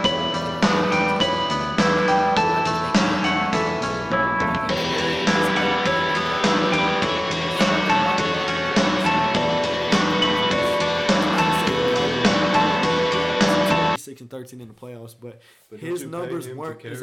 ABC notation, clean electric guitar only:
X:1
M:4/4
L:1/8
Q:1/4=103
K:Edor
V:1 name="Clean electric guitar"
E,, G, B, G, E, B, E G, | E, A, C A, E, C E A, | E,,2 E G, E B, E, G, | E,2 F A, F C E, A, |
E,,2 F A, F D E, A, | E,,2 F A, F D E, A, |]